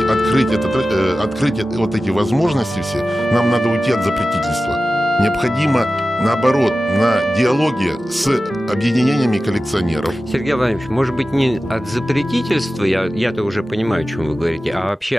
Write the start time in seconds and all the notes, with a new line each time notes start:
Already playing: D2 A2 A4
0.00 F3
0.25 A3
0.48 D4 C5
0.71 A3
0.97 D4
1.21 A3
1.46 A2
1.71 F3
1.96 A2
2.20 F3
2.44 G2 D5
2.70 D3
2.94 F3
3.19 A#3
3.44 D4
3.69 A#3
3.93 D4 E5
4.19 A#3
4.43 D3 F5
4.68 F3
4.92 D3
5.18 F3
5.43 G2 E5
5.68 E3
5.94 G3
6.20 A#3
6.44 C4 D5
6.71 A#3
6.95 C4
7.22 A#3
7.46 E3 E4
7.72 G3
7.98 E3 F4
8.23 G3 A4
8.50 A2 G4
8.75 F3 A#4
9.00 A3 A4
9.24 C4 G4
9.50 D2 F4
9.77 A2
10.02 F3
10.28 A3
10.53 C2 E4
10.81 G2
11.08 G3
11.35 A#3
11.63 F2 E4
11.90 C3
12.18 F3
12.46 A3
12.74 C4 F4
13.03 A3
13.30 C4
13.57 A3
13.85 C3 D4
14.13 F3
14.38 C3 E4
14.67 F3